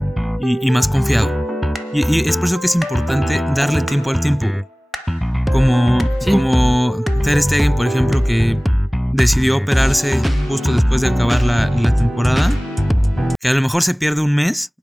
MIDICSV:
0, 0, Header, 1, 6, 480
1, 0, Start_track
1, 0, Key_signature, 1, "major"
1, 0, Tempo, 530973
1, 1107, Time_signature, 4, 2, 24, 8
1, 12071, End_track
2, 0, Start_track
2, 0, Title_t, "Soft synth lead"
2, 0, Program_c, 0, 80
2, 0, Note_on_c, 0, 71, 110
2, 388, Note_on_c, 0, 67, 88
2, 401, Note_off_c, 0, 71, 0
2, 629, Note_on_c, 0, 69, 90
2, 643, Note_off_c, 0, 67, 0
2, 868, Note_on_c, 0, 67, 86
2, 881, Note_off_c, 0, 69, 0
2, 1102, Note_off_c, 0, 67, 0
2, 1107, Note_on_c, 0, 71, 104
2, 2067, Note_on_c, 0, 69, 88
2, 2081, Note_off_c, 0, 71, 0
2, 2310, Note_on_c, 0, 72, 94
2, 2323, Note_off_c, 0, 69, 0
2, 2549, Note_on_c, 0, 74, 99
2, 2563, Note_off_c, 0, 72, 0
2, 2789, Note_on_c, 0, 76, 99
2, 2803, Note_off_c, 0, 74, 0
2, 4228, Note_off_c, 0, 76, 0
2, 4945, Note_on_c, 0, 72, 111
2, 5169, Note_off_c, 0, 72, 0
2, 5187, Note_on_c, 0, 72, 111
2, 5666, Note_on_c, 0, 71, 100
2, 5680, Note_off_c, 0, 72, 0
2, 5900, Note_off_c, 0, 71, 0
2, 5905, Note_on_c, 0, 69, 99
2, 6387, Note_on_c, 0, 67, 92
2, 6401, Note_off_c, 0, 69, 0
2, 6628, Note_on_c, 0, 71, 101
2, 6642, Note_off_c, 0, 67, 0
2, 6868, Note_on_c, 0, 69, 98
2, 6882, Note_off_c, 0, 71, 0
2, 7101, Note_off_c, 0, 69, 0
2, 7106, Note_on_c, 0, 67, 85
2, 7790, Note_off_c, 0, 67, 0
2, 12071, End_track
3, 0, Start_track
3, 0, Title_t, "Grand piano"
3, 0, Program_c, 1, 0
3, 0, Note_on_c, 1, 59, 72
3, 0, Note_on_c, 1, 62, 69
3, 0, Note_on_c, 1, 67, 80
3, 238, Note_off_c, 1, 59, 0
3, 239, Note_off_c, 1, 62, 0
3, 240, Note_off_c, 1, 67, 0
3, 1103, Note_on_c, 1, 57, 70
3, 1105, Note_on_c, 1, 62, 65
3, 1108, Note_on_c, 1, 66, 78
3, 1309, Note_off_c, 1, 57, 0
3, 1309, Note_off_c, 1, 62, 0
3, 1311, Note_off_c, 1, 66, 0
3, 1343, Note_on_c, 1, 57, 71
3, 1345, Note_on_c, 1, 62, 64
3, 1347, Note_on_c, 1, 66, 79
3, 2158, Note_off_c, 1, 57, 0
3, 2160, Note_off_c, 1, 62, 0
3, 2161, Note_off_c, 1, 66, 0
3, 2781, Note_on_c, 1, 59, 75
3, 2784, Note_on_c, 1, 64, 70
3, 2786, Note_on_c, 1, 67, 84
3, 3191, Note_off_c, 1, 59, 0
3, 3192, Note_off_c, 1, 64, 0
3, 3193, Note_off_c, 1, 67, 0
3, 3264, Note_on_c, 1, 59, 69
3, 3266, Note_on_c, 1, 64, 67
3, 3268, Note_on_c, 1, 69, 78
3, 4079, Note_off_c, 1, 59, 0
3, 4080, Note_off_c, 1, 64, 0
3, 4081, Note_off_c, 1, 69, 0
3, 4944, Note_on_c, 1, 60, 76
3, 4947, Note_on_c, 1, 62, 67
3, 4949, Note_on_c, 1, 64, 81
3, 5149, Note_off_c, 1, 60, 0
3, 5150, Note_off_c, 1, 62, 0
3, 5151, Note_off_c, 1, 64, 0
3, 5184, Note_on_c, 1, 60, 74
3, 5186, Note_on_c, 1, 62, 66
3, 5189, Note_on_c, 1, 66, 80
3, 5999, Note_off_c, 1, 60, 0
3, 6000, Note_off_c, 1, 62, 0
3, 6001, Note_off_c, 1, 66, 0
3, 6866, Note_on_c, 1, 59, 73
3, 6866, Note_on_c, 1, 62, 67
3, 6869, Note_on_c, 1, 67, 78
3, 7070, Note_off_c, 1, 59, 0
3, 7070, Note_off_c, 1, 62, 0
3, 7071, Note_off_c, 1, 67, 0
3, 7100, Note_on_c, 1, 59, 75
3, 7104, Note_on_c, 1, 62, 70
3, 7105, Note_on_c, 1, 64, 81
3, 7917, Note_off_c, 1, 59, 0
3, 7919, Note_off_c, 1, 62, 0
3, 7919, Note_off_c, 1, 64, 0
3, 8783, Note_on_c, 1, 60, 88
3, 8787, Note_on_c, 1, 62, 79
3, 8788, Note_on_c, 1, 66, 96
3, 9598, Note_off_c, 1, 60, 0
3, 9600, Note_off_c, 1, 62, 0
3, 9601, Note_off_c, 1, 66, 0
3, 9984, Note_on_c, 1, 60, 80
3, 9987, Note_on_c, 1, 62, 71
3, 9989, Note_on_c, 1, 66, 88
3, 10189, Note_off_c, 1, 60, 0
3, 10191, Note_off_c, 1, 62, 0
3, 10192, Note_off_c, 1, 66, 0
3, 10226, Note_on_c, 1, 60, 84
3, 10230, Note_on_c, 1, 62, 78
3, 10232, Note_on_c, 1, 66, 95
3, 10633, Note_off_c, 1, 60, 0
3, 10635, Note_off_c, 1, 62, 0
3, 10636, Note_off_c, 1, 66, 0
3, 10708, Note_on_c, 1, 59, 86
3, 10710, Note_on_c, 1, 64, 78
3, 10713, Note_on_c, 1, 67, 97
3, 11521, Note_off_c, 1, 59, 0
3, 11522, Note_off_c, 1, 64, 0
3, 11523, Note_off_c, 1, 67, 0
3, 11907, Note_on_c, 1, 59, 81
3, 11909, Note_on_c, 1, 64, 74
3, 11911, Note_on_c, 1, 67, 85
3, 12071, Note_off_c, 1, 59, 0
3, 12071, Note_off_c, 1, 64, 0
3, 12071, Note_off_c, 1, 67, 0
3, 12071, End_track
4, 0, Start_track
4, 0, Title_t, "Analog synth pad"
4, 0, Program_c, 2, 89
4, 8788, Note_on_c, 2, 57, 71
4, 8788, Note_on_c, 2, 60, 73
4, 8788, Note_on_c, 2, 66, 84
4, 8790, Note_on_c, 2, 50, 81
4, 10688, Note_off_c, 2, 60, 0
4, 10689, Note_off_c, 2, 57, 0
4, 10689, Note_off_c, 2, 66, 0
4, 10705, Note_on_c, 2, 55, 68
4, 10705, Note_on_c, 2, 64, 84
4, 10707, Note_on_c, 2, 59, 69
4, 12071, Note_off_c, 2, 50, 0
4, 12071, Note_off_c, 2, 55, 0
4, 12071, Note_off_c, 2, 59, 0
4, 12071, Note_off_c, 2, 64, 0
4, 12071, End_track
5, 0, Start_track
5, 0, Title_t, "Slap bass"
5, 0, Program_c, 3, 36
5, 146, Note_on_c, 3, 33, 85
5, 311, Note_off_c, 3, 33, 0
5, 746, Note_on_c, 3, 31, 89
5, 829, Note_off_c, 3, 31, 0
5, 866, Note_on_c, 3, 36, 87
5, 949, Note_off_c, 3, 36, 0
5, 987, Note_on_c, 3, 37, 82
5, 1070, Note_off_c, 3, 37, 0
5, 1105, Note_on_c, 3, 38, 107
5, 1270, Note_off_c, 3, 38, 0
5, 1467, Note_on_c, 3, 38, 94
5, 1549, Note_off_c, 3, 38, 0
5, 1826, Note_on_c, 3, 38, 88
5, 1991, Note_off_c, 3, 38, 0
5, 2065, Note_on_c, 3, 40, 102
5, 2230, Note_off_c, 3, 40, 0
5, 2666, Note_on_c, 3, 38, 85
5, 2749, Note_off_c, 3, 38, 0
5, 2787, Note_on_c, 3, 40, 89
5, 2869, Note_off_c, 3, 40, 0
5, 2906, Note_on_c, 3, 39, 84
5, 2989, Note_off_c, 3, 39, 0
5, 3027, Note_on_c, 3, 40, 108
5, 3191, Note_off_c, 3, 40, 0
5, 3387, Note_on_c, 3, 40, 89
5, 3469, Note_off_c, 3, 40, 0
5, 3745, Note_on_c, 3, 40, 86
5, 3911, Note_off_c, 3, 40, 0
5, 3986, Note_on_c, 3, 43, 93
5, 4151, Note_off_c, 3, 43, 0
5, 4586, Note_on_c, 3, 40, 82
5, 4668, Note_off_c, 3, 40, 0
5, 4707, Note_on_c, 3, 34, 85
5, 4789, Note_off_c, 3, 34, 0
5, 4827, Note_on_c, 3, 35, 81
5, 4910, Note_off_c, 3, 35, 0
5, 5306, Note_on_c, 3, 36, 97
5, 5389, Note_off_c, 3, 36, 0
5, 5666, Note_on_c, 3, 36, 89
5, 5831, Note_off_c, 3, 36, 0
5, 5904, Note_on_c, 3, 38, 101
5, 6070, Note_off_c, 3, 38, 0
5, 6507, Note_on_c, 3, 36, 82
5, 6589, Note_off_c, 3, 36, 0
5, 6627, Note_on_c, 3, 29, 86
5, 6709, Note_off_c, 3, 29, 0
5, 6748, Note_on_c, 3, 30, 83
5, 6830, Note_off_c, 3, 30, 0
5, 7229, Note_on_c, 3, 31, 92
5, 7311, Note_off_c, 3, 31, 0
5, 7587, Note_on_c, 3, 31, 76
5, 7752, Note_off_c, 3, 31, 0
5, 7826, Note_on_c, 3, 43, 99
5, 7991, Note_off_c, 3, 43, 0
5, 8069, Note_on_c, 3, 35, 90
5, 8233, Note_off_c, 3, 35, 0
5, 8428, Note_on_c, 3, 38, 82
5, 8510, Note_off_c, 3, 38, 0
5, 8549, Note_on_c, 3, 43, 81
5, 8713, Note_off_c, 3, 43, 0
5, 8787, Note_on_c, 3, 38, 100
5, 8951, Note_off_c, 3, 38, 0
5, 9147, Note_on_c, 3, 38, 93
5, 9229, Note_off_c, 3, 38, 0
5, 9265, Note_on_c, 3, 50, 94
5, 9430, Note_off_c, 3, 50, 0
5, 9628, Note_on_c, 3, 38, 79
5, 9710, Note_off_c, 3, 38, 0
5, 9987, Note_on_c, 3, 35, 87
5, 10152, Note_off_c, 3, 35, 0
5, 10468, Note_on_c, 3, 30, 86
5, 10632, Note_off_c, 3, 30, 0
5, 10708, Note_on_c, 3, 31, 97
5, 10872, Note_off_c, 3, 31, 0
5, 11068, Note_on_c, 3, 31, 95
5, 11150, Note_off_c, 3, 31, 0
5, 11186, Note_on_c, 3, 43, 95
5, 11351, Note_off_c, 3, 43, 0
5, 11550, Note_on_c, 3, 31, 81
5, 11631, Note_off_c, 3, 31, 0
5, 11665, Note_on_c, 3, 31, 99
5, 11830, Note_off_c, 3, 31, 0
5, 11909, Note_on_c, 3, 28, 97
5, 12071, Note_off_c, 3, 28, 0
5, 12071, End_track
6, 0, Start_track
6, 0, Title_t, "Drums"
6, 1587, Note_on_c, 9, 26, 115
6, 1677, Note_off_c, 9, 26, 0
6, 2547, Note_on_c, 9, 26, 111
6, 2637, Note_off_c, 9, 26, 0
6, 3507, Note_on_c, 9, 26, 110
6, 3597, Note_off_c, 9, 26, 0
6, 4465, Note_on_c, 9, 26, 112
6, 4556, Note_off_c, 9, 26, 0
6, 4946, Note_on_c, 9, 36, 119
6, 5037, Note_off_c, 9, 36, 0
6, 5424, Note_on_c, 9, 26, 109
6, 5424, Note_on_c, 9, 36, 118
6, 5514, Note_off_c, 9, 26, 0
6, 5515, Note_off_c, 9, 36, 0
6, 5905, Note_on_c, 9, 36, 113
6, 5995, Note_off_c, 9, 36, 0
6, 6386, Note_on_c, 9, 26, 107
6, 6386, Note_on_c, 9, 36, 114
6, 6476, Note_off_c, 9, 26, 0
6, 6476, Note_off_c, 9, 36, 0
6, 6866, Note_on_c, 9, 36, 114
6, 6957, Note_off_c, 9, 36, 0
6, 7345, Note_on_c, 9, 36, 124
6, 7346, Note_on_c, 9, 26, 112
6, 7436, Note_off_c, 9, 36, 0
6, 7437, Note_off_c, 9, 26, 0
6, 7826, Note_on_c, 9, 36, 116
6, 7916, Note_off_c, 9, 36, 0
6, 8307, Note_on_c, 9, 26, 109
6, 8307, Note_on_c, 9, 36, 114
6, 8397, Note_off_c, 9, 26, 0
6, 8398, Note_off_c, 9, 36, 0
6, 8786, Note_on_c, 9, 49, 95
6, 8787, Note_on_c, 9, 36, 115
6, 8876, Note_off_c, 9, 49, 0
6, 8877, Note_off_c, 9, 36, 0
6, 9266, Note_on_c, 9, 36, 122
6, 9266, Note_on_c, 9, 39, 116
6, 9273, Note_on_c, 9, 38, 89
6, 9356, Note_off_c, 9, 36, 0
6, 9356, Note_off_c, 9, 39, 0
6, 9363, Note_off_c, 9, 38, 0
6, 9745, Note_on_c, 9, 36, 121
6, 9836, Note_off_c, 9, 36, 0
6, 10227, Note_on_c, 9, 36, 114
6, 10227, Note_on_c, 9, 39, 104
6, 10234, Note_on_c, 9, 38, 89
6, 10317, Note_off_c, 9, 36, 0
6, 10317, Note_off_c, 9, 39, 0
6, 10324, Note_off_c, 9, 38, 0
6, 10707, Note_on_c, 9, 36, 119
6, 10797, Note_off_c, 9, 36, 0
6, 10829, Note_on_c, 9, 42, 50
6, 10920, Note_off_c, 9, 42, 0
6, 11071, Note_on_c, 9, 42, 83
6, 11161, Note_off_c, 9, 42, 0
6, 11186, Note_on_c, 9, 36, 120
6, 11187, Note_on_c, 9, 39, 118
6, 11194, Note_on_c, 9, 38, 89
6, 11276, Note_off_c, 9, 36, 0
6, 11277, Note_off_c, 9, 39, 0
6, 11285, Note_off_c, 9, 38, 0
6, 11305, Note_on_c, 9, 42, 55
6, 11395, Note_off_c, 9, 42, 0
6, 11545, Note_on_c, 9, 42, 74
6, 11636, Note_off_c, 9, 42, 0
6, 11665, Note_on_c, 9, 36, 118
6, 11756, Note_off_c, 9, 36, 0
6, 11787, Note_on_c, 9, 42, 45
6, 11878, Note_off_c, 9, 42, 0
6, 12024, Note_on_c, 9, 42, 65
6, 12071, Note_off_c, 9, 42, 0
6, 12071, End_track
0, 0, End_of_file